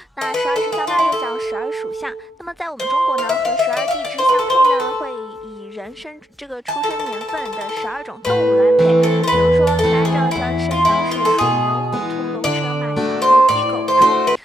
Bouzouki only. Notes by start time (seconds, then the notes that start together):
0.21 A4
0.34 B4
0.56 A4
0.72 G#4
0.87 F4
0.99 E4
1.12 A4
2.80 C5
3.18 F5
3.29 E5
3.45 F5
3.59 E5
3.73 D5 E5
3.88 E5 F5
4.05 D5
4.18 C5
4.29 B4
4.39 A4
4.50 C5
4.64 B4
4.80 A4
6.68 A5
6.83 A4
6.90 A4
6.99 A4
7.06 A4
7.12 A4
7.21 A4
7.29 A4
7.37 A4
7.45 A4
7.53 A4
7.61 A4
7.69 A4
7.77 A4
8.25 B4
9.03 A4
9.23 C5
9.28 B4
9.67 A4
9.79 A4
10.05 G#4
10.31 E4
10.71 F4
10.85 E4
11.11 F4
11.25 A4
11.38 G#4
12.44 D5
13.22 C5
13.49 D5
13.88 C5
14.02 C5
14.27 B4